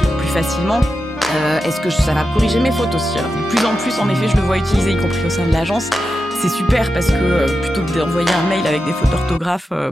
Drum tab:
HH |xxxxxx|xxxxxx|xxxxxx|xxxxxx|
CP |---x--|---x--|---x--|---x--|
BD |o-o--o|o----o|o-o--o|o----o|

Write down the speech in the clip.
plus facilement? Euh, Est-ce que ça va corriger mes fautes aussi? Alors de plus en plus, en effet, je hmm. le vois utiliser, y compris au sein de l'agence. C'est super parce que euh, plutôt que d'envoyer un mail avec des fautes d'orthographe, euh,